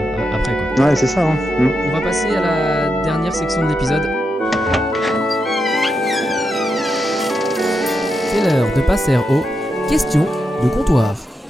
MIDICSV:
0, 0, Header, 1, 6, 480
1, 0, Start_track
1, 0, Key_signature, 2, "major"
1, 0, Tempo, 527241
1, 1130, Time_signature, 4, 2, 24, 8
1, 7858, Tempo, 550459
1, 10030, End_track
2, 0, Start_track
2, 0, Title_t, "Flute"
2, 0, Program_c, 0, 73
2, 0, Note_on_c, 0, 78, 41
2, 164, Note_off_c, 0, 78, 0
2, 170, Note_on_c, 0, 81, 46
2, 405, Note_on_c, 0, 78, 41
2, 419, Note_off_c, 0, 81, 0
2, 653, Note_on_c, 0, 81, 38
2, 667, Note_off_c, 0, 78, 0
2, 887, Note_on_c, 0, 78, 43
2, 901, Note_off_c, 0, 81, 0
2, 1123, Note_off_c, 0, 78, 0
2, 1128, Note_on_c, 0, 81, 45
2, 1364, Note_on_c, 0, 78, 44
2, 1378, Note_off_c, 0, 81, 0
2, 1606, Note_on_c, 0, 81, 48
2, 1620, Note_off_c, 0, 78, 0
2, 1854, Note_on_c, 0, 78, 42
2, 1868, Note_off_c, 0, 81, 0
2, 2088, Note_off_c, 0, 78, 0
2, 2093, Note_on_c, 0, 81, 46
2, 2342, Note_on_c, 0, 78, 46
2, 2356, Note_off_c, 0, 81, 0
2, 2568, Note_on_c, 0, 81, 41
2, 2582, Note_off_c, 0, 78, 0
2, 2820, Note_on_c, 0, 78, 45
2, 2834, Note_off_c, 0, 81, 0
2, 3056, Note_off_c, 0, 78, 0
2, 3066, Note_on_c, 0, 79, 47
2, 3300, Note_on_c, 0, 83, 48
2, 3314, Note_off_c, 0, 79, 0
2, 3531, Note_on_c, 0, 79, 43
2, 3545, Note_off_c, 0, 83, 0
2, 3770, Note_on_c, 0, 83, 45
2, 3783, Note_off_c, 0, 79, 0
2, 4002, Note_off_c, 0, 83, 0
2, 4008, Note_on_c, 0, 85, 52
2, 4248, Note_on_c, 0, 81, 45
2, 4262, Note_off_c, 0, 85, 0
2, 4486, Note_on_c, 0, 85, 39
2, 4500, Note_off_c, 0, 81, 0
2, 4744, Note_on_c, 0, 81, 41
2, 4758, Note_off_c, 0, 85, 0
2, 4976, Note_off_c, 0, 81, 0
2, 4991, Note_on_c, 0, 79, 46
2, 5222, Note_on_c, 0, 81, 43
2, 5236, Note_off_c, 0, 79, 0
2, 5450, Note_on_c, 0, 79, 42
2, 5463, Note_off_c, 0, 81, 0
2, 5686, Note_on_c, 0, 81, 48
2, 5700, Note_off_c, 0, 79, 0
2, 5920, Note_off_c, 0, 81, 0
2, 5926, Note_on_c, 0, 79, 48
2, 6171, Note_on_c, 0, 81, 43
2, 6185, Note_off_c, 0, 79, 0
2, 6416, Note_on_c, 0, 79, 43
2, 6430, Note_off_c, 0, 81, 0
2, 6645, Note_on_c, 0, 81, 41
2, 6658, Note_off_c, 0, 79, 0
2, 6879, Note_off_c, 0, 81, 0
2, 6885, Note_on_c, 0, 78, 46
2, 7111, Note_on_c, 0, 81, 46
2, 7125, Note_off_c, 0, 78, 0
2, 7350, Note_on_c, 0, 78, 44
2, 7363, Note_off_c, 0, 81, 0
2, 7592, Note_on_c, 0, 81, 39
2, 7605, Note_off_c, 0, 78, 0
2, 7836, Note_off_c, 0, 81, 0
2, 7842, Note_on_c, 0, 76, 44
2, 8084, Note_on_c, 0, 79, 39
2, 8097, Note_off_c, 0, 76, 0
2, 8309, Note_off_c, 0, 79, 0
2, 8314, Note_on_c, 0, 81, 35
2, 8564, Note_on_c, 0, 79, 34
2, 8578, Note_off_c, 0, 81, 0
2, 8803, Note_off_c, 0, 79, 0
2, 8808, Note_on_c, 0, 81, 36
2, 9041, Note_on_c, 0, 78, 36
2, 9054, Note_off_c, 0, 81, 0
2, 9287, Note_on_c, 0, 81, 36
2, 9300, Note_off_c, 0, 78, 0
2, 9533, Note_on_c, 0, 78, 36
2, 9546, Note_off_c, 0, 81, 0
2, 9765, Note_off_c, 0, 78, 0
2, 9770, Note_on_c, 0, 81, 38
2, 10030, Note_off_c, 0, 81, 0
2, 10030, End_track
3, 0, Start_track
3, 0, Title_t, "Oboe"
3, 0, Program_c, 1, 68
3, 0, Note_on_c, 1, 69, 56
3, 153, Note_off_c, 1, 69, 0
3, 158, Note_on_c, 1, 71, 70
3, 879, Note_on_c, 1, 69, 77
3, 893, Note_off_c, 1, 71, 0
3, 1842, Note_on_c, 1, 71, 76
3, 1856, Note_off_c, 1, 69, 0
3, 2087, Note_off_c, 1, 71, 0
3, 2093, Note_on_c, 1, 76, 87
3, 2811, Note_on_c, 1, 74, 69
3, 2825, Note_off_c, 1, 76, 0
3, 3041, Note_on_c, 1, 76, 76
3, 3055, Note_off_c, 1, 74, 0
3, 3293, Note_on_c, 1, 78, 68
3, 3307, Note_off_c, 1, 76, 0
3, 3514, Note_off_c, 1, 78, 0
3, 3519, Note_on_c, 1, 79, 82
3, 3831, Note_off_c, 1, 79, 0
3, 4005, Note_on_c, 1, 78, 83
3, 4450, Note_off_c, 1, 78, 0
3, 4486, Note_on_c, 1, 76, 86
3, 4957, Note_off_c, 1, 76, 0
3, 4964, Note_on_c, 1, 79, 80
3, 5929, Note_on_c, 1, 76, 76
3, 5943, Note_off_c, 1, 79, 0
3, 6643, Note_on_c, 1, 73, 72
3, 6657, Note_off_c, 1, 76, 0
3, 6893, Note_on_c, 1, 66, 64
3, 6907, Note_off_c, 1, 73, 0
3, 7134, Note_on_c, 1, 67, 64
3, 7148, Note_off_c, 1, 66, 0
3, 7373, Note_off_c, 1, 67, 0
3, 7377, Note_on_c, 1, 69, 68
3, 7841, Note_off_c, 1, 69, 0
3, 7847, Note_on_c, 1, 71, 61
3, 8565, Note_on_c, 1, 73, 52
3, 8578, Note_off_c, 1, 71, 0
3, 8792, Note_off_c, 1, 73, 0
3, 8798, Note_on_c, 1, 73, 60
3, 9285, Note_on_c, 1, 74, 52
3, 9298, Note_off_c, 1, 73, 0
3, 10030, Note_off_c, 1, 74, 0
3, 10030, End_track
4, 0, Start_track
4, 0, Title_t, "Clarinet"
4, 0, Program_c, 2, 71
4, 0, Note_on_c, 2, 66, 39
4, 164, Note_off_c, 2, 66, 0
4, 169, Note_on_c, 2, 62, 44
4, 405, Note_on_c, 2, 66, 42
4, 419, Note_off_c, 2, 62, 0
4, 641, Note_on_c, 2, 62, 41
4, 655, Note_off_c, 2, 66, 0
4, 884, Note_on_c, 2, 66, 46
4, 898, Note_off_c, 2, 62, 0
4, 1112, Note_off_c, 2, 66, 0
4, 1117, Note_on_c, 2, 62, 54
4, 1355, Note_on_c, 2, 66, 44
4, 1369, Note_off_c, 2, 62, 0
4, 1592, Note_on_c, 2, 62, 54
4, 1606, Note_off_c, 2, 66, 0
4, 1838, Note_on_c, 2, 66, 47
4, 1852, Note_off_c, 2, 62, 0
4, 2079, Note_off_c, 2, 66, 0
4, 2084, Note_on_c, 2, 62, 54
4, 2320, Note_on_c, 2, 66, 46
4, 2334, Note_off_c, 2, 62, 0
4, 2572, Note_on_c, 2, 62, 45
4, 2585, Note_off_c, 2, 66, 0
4, 2805, Note_on_c, 2, 66, 51
4, 2819, Note_off_c, 2, 62, 0
4, 3036, Note_off_c, 2, 66, 0
4, 3041, Note_on_c, 2, 64, 55
4, 3278, Note_on_c, 2, 67, 47
4, 3291, Note_off_c, 2, 64, 0
4, 3524, Note_on_c, 2, 64, 49
4, 3538, Note_off_c, 2, 67, 0
4, 3766, Note_on_c, 2, 67, 51
4, 3780, Note_off_c, 2, 64, 0
4, 4000, Note_off_c, 2, 67, 0
4, 4005, Note_on_c, 2, 64, 55
4, 4244, Note_on_c, 2, 69, 46
4, 4258, Note_off_c, 2, 64, 0
4, 4481, Note_on_c, 2, 64, 47
4, 4495, Note_off_c, 2, 69, 0
4, 4725, Note_on_c, 2, 69, 49
4, 4739, Note_off_c, 2, 64, 0
4, 4958, Note_off_c, 2, 69, 0
4, 4964, Note_on_c, 2, 64, 58
4, 5207, Note_on_c, 2, 67, 48
4, 5220, Note_off_c, 2, 64, 0
4, 5448, Note_on_c, 2, 64, 53
4, 5462, Note_off_c, 2, 67, 0
4, 5685, Note_on_c, 2, 67, 45
4, 5698, Note_off_c, 2, 64, 0
4, 5925, Note_off_c, 2, 67, 0
4, 5930, Note_on_c, 2, 64, 48
4, 6169, Note_on_c, 2, 67, 46
4, 6182, Note_off_c, 2, 64, 0
4, 6407, Note_on_c, 2, 64, 43
4, 6421, Note_off_c, 2, 67, 0
4, 6651, Note_on_c, 2, 67, 49
4, 6665, Note_off_c, 2, 64, 0
4, 6885, Note_off_c, 2, 67, 0
4, 6890, Note_on_c, 2, 66, 58
4, 7132, Note_on_c, 2, 69, 47
4, 7146, Note_off_c, 2, 66, 0
4, 7374, Note_on_c, 2, 66, 47
4, 7388, Note_off_c, 2, 69, 0
4, 7615, Note_on_c, 2, 69, 43
4, 7629, Note_off_c, 2, 66, 0
4, 7852, Note_off_c, 2, 69, 0
4, 7857, Note_on_c, 2, 64, 47
4, 8093, Note_on_c, 2, 67, 40
4, 8106, Note_off_c, 2, 64, 0
4, 8315, Note_off_c, 2, 67, 0
4, 8320, Note_on_c, 2, 64, 41
4, 8567, Note_on_c, 2, 67, 38
4, 8581, Note_off_c, 2, 64, 0
4, 8807, Note_off_c, 2, 67, 0
4, 8815, Note_on_c, 2, 66, 41
4, 9054, Note_on_c, 2, 69, 36
4, 9067, Note_off_c, 2, 66, 0
4, 9296, Note_on_c, 2, 66, 41
4, 9309, Note_off_c, 2, 69, 0
4, 9542, Note_on_c, 2, 69, 34
4, 9555, Note_off_c, 2, 66, 0
4, 9778, Note_off_c, 2, 69, 0
4, 9783, Note_on_c, 2, 66, 40
4, 10030, Note_off_c, 2, 66, 0
4, 10030, End_track
5, 0, Start_track
5, 0, Title_t, "French horn"
5, 0, Program_c, 3, 60
5, 0, Note_on_c, 3, 57, 43
5, 172, Note_off_c, 3, 57, 0
5, 178, Note_on_c, 3, 54, 42
5, 413, Note_on_c, 3, 57, 44
5, 427, Note_off_c, 3, 54, 0
5, 654, Note_on_c, 3, 54, 39
5, 668, Note_off_c, 3, 57, 0
5, 894, Note_on_c, 3, 57, 45
5, 908, Note_off_c, 3, 54, 0
5, 1120, Note_off_c, 3, 57, 0
5, 1126, Note_on_c, 3, 54, 47
5, 1361, Note_on_c, 3, 57, 48
5, 1375, Note_off_c, 3, 54, 0
5, 1603, Note_on_c, 3, 54, 43
5, 1617, Note_off_c, 3, 57, 0
5, 1841, Note_on_c, 3, 57, 45
5, 1855, Note_off_c, 3, 54, 0
5, 2077, Note_off_c, 3, 57, 0
5, 2083, Note_on_c, 3, 54, 51
5, 2320, Note_on_c, 3, 57, 48
5, 2334, Note_off_c, 3, 54, 0
5, 2559, Note_on_c, 3, 54, 47
5, 2573, Note_off_c, 3, 57, 0
5, 2801, Note_on_c, 3, 57, 47
5, 2815, Note_off_c, 3, 54, 0
5, 3031, Note_off_c, 3, 57, 0
5, 3037, Note_on_c, 3, 55, 52
5, 3280, Note_on_c, 3, 59, 47
5, 3293, Note_off_c, 3, 55, 0
5, 3530, Note_on_c, 3, 55, 46
5, 3544, Note_off_c, 3, 59, 0
5, 3777, Note_on_c, 3, 59, 50
5, 3791, Note_off_c, 3, 55, 0
5, 4004, Note_off_c, 3, 59, 0
5, 4010, Note_on_c, 3, 57, 50
5, 4252, Note_on_c, 3, 61, 55
5, 4265, Note_off_c, 3, 57, 0
5, 4489, Note_on_c, 3, 57, 47
5, 4503, Note_off_c, 3, 61, 0
5, 4728, Note_on_c, 3, 61, 43
5, 4742, Note_off_c, 3, 57, 0
5, 4963, Note_off_c, 3, 61, 0
5, 4968, Note_on_c, 3, 57, 51
5, 5201, Note_on_c, 3, 61, 51
5, 5214, Note_off_c, 3, 57, 0
5, 5439, Note_on_c, 3, 57, 50
5, 5452, Note_off_c, 3, 61, 0
5, 5683, Note_on_c, 3, 61, 50
5, 5697, Note_off_c, 3, 57, 0
5, 5922, Note_off_c, 3, 61, 0
5, 5928, Note_on_c, 3, 57, 51
5, 6161, Note_on_c, 3, 61, 46
5, 6175, Note_off_c, 3, 57, 0
5, 6404, Note_on_c, 3, 57, 41
5, 6417, Note_off_c, 3, 61, 0
5, 6648, Note_on_c, 3, 61, 41
5, 6661, Note_off_c, 3, 57, 0
5, 6877, Note_off_c, 3, 61, 0
5, 6882, Note_on_c, 3, 57, 56
5, 7119, Note_on_c, 3, 62, 47
5, 7133, Note_off_c, 3, 57, 0
5, 7365, Note_on_c, 3, 57, 41
5, 7379, Note_off_c, 3, 62, 0
5, 7608, Note_on_c, 3, 62, 45
5, 7621, Note_off_c, 3, 57, 0
5, 7845, Note_off_c, 3, 62, 0
5, 7850, Note_on_c, 3, 55, 43
5, 8096, Note_on_c, 3, 59, 44
5, 8109, Note_off_c, 3, 55, 0
5, 8318, Note_off_c, 3, 59, 0
5, 8323, Note_on_c, 3, 57, 35
5, 8564, Note_on_c, 3, 61, 39
5, 8577, Note_off_c, 3, 57, 0
5, 8801, Note_off_c, 3, 61, 0
5, 8806, Note_on_c, 3, 54, 42
5, 9059, Note_on_c, 3, 57, 41
5, 9072, Note_off_c, 3, 54, 0
5, 9301, Note_on_c, 3, 54, 39
5, 9314, Note_off_c, 3, 57, 0
5, 9539, Note_on_c, 3, 57, 41
5, 9552, Note_off_c, 3, 54, 0
5, 9777, Note_off_c, 3, 57, 0
5, 9783, Note_on_c, 3, 54, 38
5, 10030, Note_off_c, 3, 54, 0
5, 10030, End_track
6, 0, Start_track
6, 0, Title_t, "Bassoon"
6, 0, Program_c, 4, 70
6, 0, Note_on_c, 4, 38, 44
6, 975, Note_off_c, 4, 38, 0
6, 1130, Note_on_c, 4, 42, 46
6, 2767, Note_off_c, 4, 42, 0
6, 3037, Note_on_c, 4, 43, 57
6, 4007, Note_on_c, 4, 45, 59
6, 4020, Note_off_c, 4, 43, 0
6, 4965, Note_off_c, 4, 45, 0
6, 4970, Note_on_c, 4, 43, 54
6, 6899, Note_on_c, 4, 42, 52
6, 6912, Note_off_c, 4, 43, 0
6, 7854, Note_on_c, 4, 43, 51
6, 7868, Note_off_c, 4, 42, 0
6, 8317, Note_off_c, 4, 43, 0
6, 8322, Note_on_c, 4, 45, 44
6, 8798, Note_on_c, 4, 50, 48
6, 8811, Note_off_c, 4, 45, 0
6, 10030, Note_off_c, 4, 50, 0
6, 10030, End_track
0, 0, End_of_file